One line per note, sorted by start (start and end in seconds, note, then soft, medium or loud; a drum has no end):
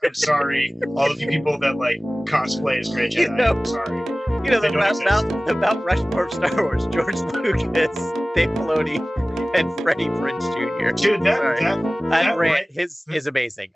0.18 1.79 A#1 medium
0.39 0.60 A#3 medium
0.39 0.60 C#4 soft
0.79 1.01 A#3 soft
0.79 1.00 C#4 soft
1.20 1.41 A#3 medium
1.20 1.42 C#4 soft
1.62 1.83 A#3 soft
1.62 1.82 C#4 soft
1.82 3.43 A1 medium
2.02 2.23 A3 medium
2.02 2.23 C4 medium
2.43 2.65 A3 soft
2.43 2.64 C4 soft
2.85 3.05 A3 soft
2.85 3.06 C4 soft
3.25 3.46 A3 soft
3.25 3.46 C4 soft
3.46 3.69 A#1 medium
3.46 3.69 F4 medium
3.46 3.70 A4 medium
3.46 davul low medium
3.56 davul high soft
3.65 3.74 A#3 medium
3.65 3.75 C#4 soft
3.65 3.88 F#4 medium
3.65 3.88 A#4 medium
3.65 davul high medium
3.86 3.98 F2 medium
3.86 4.10 F4 medium
3.86 4.10 A#4 medium
3.86 davul high medium
3.97 davul high soft
4.06 4.15 A#3 soft
4.06 4.15 C#4 medium
4.06 4.29 A4 medium
4.06 4.31 C5 medium
4.06 davul high medium
4.27 4.51 A#1 medium
4.27 4.40 F4 medium
4.27 4.41 A#4 loud
4.27 davul low medium
4.38 4.48 E4 soft
4.38 4.48 F#4 medium
4.38 davul high soft
4.47 4.57 A#3 medium
4.47 4.55 C#4 medium
4.47 4.54 F4 medium
4.47 4.56 A4 medium
4.47 davul high medium
4.53 4.59 E4 medium
4.53 4.63 F#4 medium
4.57 4.69 F4 medium
4.61 4.72 A4 medium
4.69 4.80 F2 medium
4.69 5.11 F4 medium
4.69 5.11 A#4 medium
4.69 davul high medium
4.81 davul high soft
4.88 4.97 A#3 medium
4.88 4.97 C#4 medium
4.88 davul high medium
5.09 5.32 A1 medium
5.09 5.28 E4 medium
5.09 5.29 A4 loud
5.09 davul low medium
5.20 davul high soft
5.28 5.38 A3 medium
5.28 5.38 C4 medium
5.28 5.48 F#4 medium
5.28 5.49 A#4 medium
5.28 davul high medium
5.49 5.61 E2 medium
5.49 5.71 E4 medium
5.49 5.73 A#4 medium
5.49 davul high medium
5.61 davul high soft
5.69 5.79 A3 soft
5.69 5.78 C4 medium
5.69 5.90 A4 medium
5.69 5.90 C5 medium
5.69 davul high medium
5.90 6.13 A1 medium
5.90 6.02 E4 medium
5.90 6.03 A#4 loud
5.90 davul low loud
6.00 6.10 F4 medium
6.00 6.13 A4 medium
6.00 davul high soft
6.08 6.19 A3 medium
6.08 6.19 C4 soft
6.08 6.33 F#4 medium
6.08 6.34 A#4 medium
6.08 davul high medium
6.31 6.50 E2 medium
6.31 6.72 A4 medium
6.31 6.73 C5 medium
6.31 davul high medium
6.50 6.70 C2 medium
6.50 6.59 A3 soft
6.50 6.59 C4 soft
6.50 davul high medium
6.64 davul high soft
6.71 6.94 A#1 medium
6.71 6.89 F4 medium
6.71 6.92 A4 medium
6.71 davul low medium
6.83 davul high soft
6.90 7.00 A#3 medium
6.90 7.00 C#4 soft
6.90 7.10 F#4 medium
6.90 7.12 A#4 medium
6.90 davul high medium
7.11 7.23 F2 medium
7.11 7.33 F4 medium
7.11 7.35 A#4 medium
7.11 davul high medium
7.31 7.40 A#3 medium
7.31 7.41 C#4 medium
7.31 7.53 A4 medium
7.31 7.56 C5 medium
7.31 davul high medium
7.52 7.75 A#1 medium
7.52 7.64 F4 medium
7.52 7.66 A#4 medium
7.52 davul low medium
7.63 7.73 E4 soft
7.63 7.76 F#4 medium
7.63 davul high soft
7.72 7.81 A#3 medium
7.72 7.82 C#4 medium
7.72 7.92 F4 medium
7.72 7.95 A4 medium
7.72 davul high medium
7.93 8.05 F2 medium
7.93 8.37 F4 medium
7.93 8.38 A#4 medium
7.93 davul high medium
8.07 davul high soft
8.14 8.22 A#3 medium
8.14 8.23 C#4 medium
8.14 davul high medium
8.35 8.57 A1 medium
8.35 8.57 E4 medium
8.35 8.58 A4 medium
8.35 davul low medium
8.48 davul high soft
8.54 8.63 A3 medium
8.54 8.62 C4 medium
8.54 8.76 F#4 medium
8.54 8.76 A#4 medium
8.54 davul high medium
8.75 8.86 E2 medium
8.75 8.86 E4 medium
8.75 8.86 A#4 medium
8.75 davul high medium
8.87 8.99 F4 medium
8.87 8.99 A4 medium
8.87 davul high soft
8.94 9.03 A3 medium
8.94 9.03 C4 medium
8.94 9.19 A4 medium
8.94 9.22 C5 medium
8.94 davul high medium
9.16 9.38 A#1 medium
9.16 9.24 F4 medium
9.16 davul low medium
9.20 9.30 F4 medium
9.20 9.27 A#4 medium
9.26 9.36 A4 medium
9.26 davul high soft
9.30 9.77 F4 medium
9.35 9.45 A#3 medium
9.35 9.44 C#4 soft
9.35 9.79 A#4 medium
9.35 davul high medium
9.48 davul high soft
9.57 9.68 F2 medium
9.57 davul high medium
9.76 9.85 A#3 soft
9.76 9.84 C#4 soft
9.76 davul high medium
9.89 9.99 F#4 medium
9.89 davul high soft
9.94 10.19 A#1 loud
9.94 10.20 F4 medium
9.94 10.04 A#4 medium
10.02 10.23 A4 medium
10.18 10.26 A#3 medium
10.18 10.26 C#4 soft
10.18 10.38 F#4 medium
10.18 10.40 A#4 medium
10.37 10.49 F2 medium
10.37 10.60 F4 medium
10.42 10.63 A#4 medium
10.59 10.67 A#3 soft
10.59 10.67 C#4 medium
10.59 10.82 A4 medium
10.59 10.83 C5 medium
10.79 11.01 A#1 medium
10.79 10.89 F4 medium
10.79 10.91 A#4 medium
10.89 11.01 E4 medium
10.89 11.03 F#4 medium
11.00 11.08 A#3 medium
11.00 11.08 C#4 medium
11.00 11.18 F4 medium
11.00 11.19 A4 medium
11.19 11.31 F2 medium
11.19 11.62 F4 medium
11.19 11.65 A#4 loud
11.41 11.49 A#3 soft
11.41 11.49 C#4 medium
11.60 11.82 A1 loud
11.60 11.80 E4 medium
11.60 11.82 A4 medium
11.82 11.90 A3 medium
11.82 11.90 C4 medium
11.82 12.00 F#4 medium
11.82 12.01 A#4 medium
12.00 12.11 E2 medium
12.00 12.24 E4 medium
12.00 12.24 A#4 medium
12.21 12.31 A3 soft
12.21 12.29 C4 medium
12.21 12.44 A4 medium
12.21 12.44 C5 medium
12.41 12.51 A1 medium
12.41 12.51 E4 medium
12.41 12.51 A#4 medium